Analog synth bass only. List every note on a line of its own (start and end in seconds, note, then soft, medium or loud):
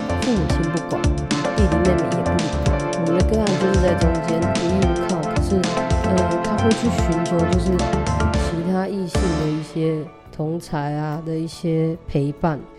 0.09 0.19 F2 medium
0.36 0.46 D2 loud
0.50 0.70 D3 loud
1.04 1.24 D2 medium
1.31 1.41 D3 loud
1.58 1.68 D2 loud
1.72 1.82 D#2 medium
1.85 1.95 D2 loud
2.26 2.36 F2 medium
2.53 2.63 D2 loud
2.66 2.86 D3 medium
3.20 3.40 D2 medium
3.47 3.57 D3 loud
3.74 3.84 D2 medium
3.88 3.98 F#2 medium
4.01 4.11 F2 loud
4.42 4.52 G2 medium
4.69 4.79 F2 loud
4.82 5.03 F3 medium
5.37 5.57 F2 medium
5.63 5.74 F3 loud
5.90 6.01 F2 medium
6.04 6.14 F#2 medium
6.17 6.27 F2 loud
6.58 6.68 G2 medium
6.85 6.95 F2 loud
6.98 7.19 F3 medium
7.39 7.49 F2 medium
7.53 7.63 A2 medium
7.66 7.86 C2 medium
7.93 8.03 D2 medium
8.06 8.27 D#2 loud
8.34 8.49 D2 loud
9.15 9.40 D2 loud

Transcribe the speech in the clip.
父母亲不管，弟弟妹妹也不理。我们的个案就是在中间无依无靠，可是，呃，他会去寻求就是其他异性的一些同才啊的一些陪伴。